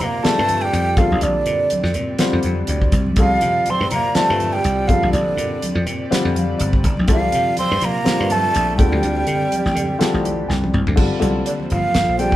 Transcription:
Already playing: analog synth pad A#2 F4 D5
0.00 slap bass C3, tenor saxophone A#3, flute A#5, closed hi-hat, high conga, low conga
0.23 grand piano D3 G3 C4 F4 A4, flute A5, muted slap bass stroke, snare, closed hi-hat
0.28 tenor saxophone A3
0.39 slap bass G2
0.48 closed hi-hat, high conga
0.62 flute G5
0.66 tenor saxophone G3
0.73 slap bass F2, closed hi-hat
0.97 slap bass A#1, grand piano D3 G3 C4 F4 A4, tenor saxophone F3, analog synth pad C4 G4, flute F5, kick, closed hi-hat, low conga
1.12 slap bass A#1, high conga
1.21 slap bass A#1, tenor saxophone D3, flute D5, closed hi-hat
1.46 slap bass A#2, closed hi-hat, low conga
1.70 closed hi-hat, high conga
1.83 slap bass F2, snare
1.94 slap bass A#2, closed hi-hat, high conga, low conga
2.19 grand piano D3 G3 C4 F4 C5, muted slap bass stroke, snare, closed hi-hat
2.33 slap bass F2
2.43 slap bass F2, closed hi-hat, high conga
2.67 slap bass D2, grand piano D5, closed hi-hat, low conga
2.82 kick
2.92 slap bass C2, kick, closed hi-hat, low conga
3.07 high conga
3.16 slap bass C2, analog synth pad A#2 F4, grand piano D3 G3 C4 F4 A4, flute F5, kick, closed hi-hat
3.21 tenor saxophone F3
3.41 slap bass C3, closed hi-hat, low conga
3.66 closed hi-hat, high conga
3.70 tenor saxophone C4, flute C6
3.81 slap bass G2
3.91 slap bass C3, tenor saxophone A#3, flute A#5, closed hi-hat, high conga, low conga
4.15 grand piano D3 G3 C4 F4 C5, flute A5, muted slap bass stroke, snare, closed hi-hat
4.20 tenor saxophone A3
4.30 slap bass G2
4.40 closed hi-hat, high conga
4.53 tenor saxophone G3, flute G5
4.64 slap bass C2, closed hi-hat
4.88 slap bass A#1, grand piano D3 G3 C4 F4 A4, tenor saxophone F3, analog synth pad C4 G4, flute F5, kick, closed hi-hat, low conga
5.03 slap bass A#1, high conga
5.12 slap bass A#1, tenor saxophone D3, flute D5, closed hi-hat
5.37 slap bass A#2, closed hi-hat, low conga
5.62 closed hi-hat, high conga
5.75 slap bass F2
5.86 slap bass A#2, closed hi-hat, low conga
6.10 grand piano D3 G3 C4 F4 C5, muted slap bass stroke, snare, closed hi-hat
6.25 slap bass F2
6.34 grand piano F5, closed hi-hat, high conga
6.59 slap bass G1, grand piano D5, closed hi-hat
6.73 kick
6.83 slap bass G1, kick, closed hi-hat, low conga
6.97 slap bass A#1, high conga
7.08 slap bass C2, analog synth pad A#2 F4, grand piano D3 G3 C4 F4 A4, kick, closed hi-hat
7.12 tenor saxophone F3, flute F5
7.32 slap bass C3, closed hi-hat, low conga
7.57 tenor saxophone C4, flute C6, closed hi-hat, high conga
7.71 slap bass G2
7.81 slap bass C3, tenor saxophone A#3, flute A#5, closed hi-hat, high conga
8.04 grand piano D3 G3 C4 F4 C5, muted slap bass stroke, snare, closed hi-hat
8.20 slap bass G2
8.30 tenor saxophone A3, flute A5, closed hi-hat, high conga
8.55 slap bass A#1, closed hi-hat
8.77 slap bass D2, grand piano D3 G3 C4 F4 A4, analog synth pad C4 G4, flute G5, kick, closed hi-hat, low conga
8.82 tenor saxophone G3
8.92 slap bass D2, high conga
9.03 slap bass D2, closed hi-hat
9.27 slap bass D3, closed hi-hat, low conga
9.52 closed hi-hat, high conga
9.66 slap bass A1, snare
9.75 slap bass D3, closed hi-hat, high conga, low conga
9.99 grand piano D3 G3 C4 F4 A4, muted slap bass stroke, snare, closed hi-hat
10.14 slap bass A1
10.24 grand piano D5, closed hi-hat, high conga
10.49 slap bass C2, grand piano G5, snare, low conga
10.62 high tom, high conga
10.74 slap bass C2, mid tom, low conga
10.87 slap bass D2, floor tom, high conga
10.95 slap bass G1, grand piano D3 G3 C4 F4 A4, analog synth pad A#3 F4 A4 C5, kick, crash
11.19 slap bass C2, grand piano D3 G3 C4 F4 A4, closed hi-hat, high conga
11.45 tenor saxophone D3, flute D5, closed hi-hat
11.60 high conga
11.70 slap bass G1, tenor saxophone F3, flute F5, closed hi-hat, low conga
11.85 high conga
11.94 slap bass G1, snare, closed hi-hat, high conga
12.08 slap bass A#1
12.18 grand piano D3 G3 C4 F4 A4, tenor saxophone G3, flute G5, closed hi-hat

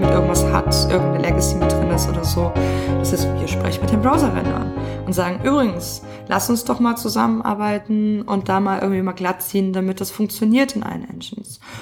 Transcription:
0.03 picked electric bass C#2, grand piano D#4 F4 G#4 C#5
0.35 picked electric bass C#2, grand piano D#4 F4 G#4 C#5
0.66 picked electric bass C#2, grand piano D#4 F4 G#4 C#5
0.98 picked electric bass C#3, grand piano D#4 F4 G#4 C#5
1.29 picked electric bass C#2, grand piano D#4 F4 G#4 C#5
1.61 picked electric bass D#2, grand piano D#4 F4 G#4 C#5
1.93 picked electric bass C#2, grand piano F5 A#5
2.24 picked electric bass F1, grand piano D#5 G#5
2.42 grand piano C5 F5
2.55 picked electric bass F#1, grand piano C#4 F#4 A#4 C#5
2.87 picked electric bass F#1, grand piano C#4 F#4 A#4 C5
3.19 picked electric bass F#1, grand piano C#4 F#4 A#4 C#5
3.50 picked electric bass F#2, grand piano C#4 F#4 A#4 C#5
3.81 picked electric bass F#1, grand piano C#4 F#4 A#4 C#5
4.13 picked electric bass G#1, grand piano C#4 F#4 A#4 C#5
4.44 picked electric bass F#1, grand piano C#4 F#4 A#4 C#5
4.76 picked electric bass G#1, grand piano C4 D#4 G#4 B4
4.83 grand piano C5
5.39 picked electric bass G#1, grand piano C4 D#4 G#4 C5
5.71 picked electric bass G#1, grand piano C4 D#4 G#4 C5
6.02 picked electric bass G#2, grand piano C4 D#4 G#4 C5
6.34 picked electric bass G#1, grand piano C4 D#4 G#4 C5
6.65 picked electric bass C2, grand piano C4 D#4 G#4 C5
6.98 picked electric bass G#1, grand piano F5 A#5
7.15 grand piano D#5 G#5
7.29 picked electric bass G#1, grand piano C5 F5
7.47 grand piano A#4 D#5
7.61 picked electric bass A#1, grand piano C#4 F4 A#4 C#5
7.92 picked electric bass A#1, grand piano C#4 F4 A#4 C#5
8.24 picked electric bass A#1, grand piano C#4 F4 A#4 C#5
8.55 picked electric bass A#2, grand piano C#4 F4 A#4 C#5
8.87 picked electric bass A#1, grand piano C#4 F4 A#4 C#5
9.19 picked electric bass C2, grand piano C#4 F4 A#4 C#5
9.50 picked electric bass A#1, grand piano C#4 F4 A#4 C#5
9.82 picked electric bass G#1, grand piano C#4 F4 A#4 C#5

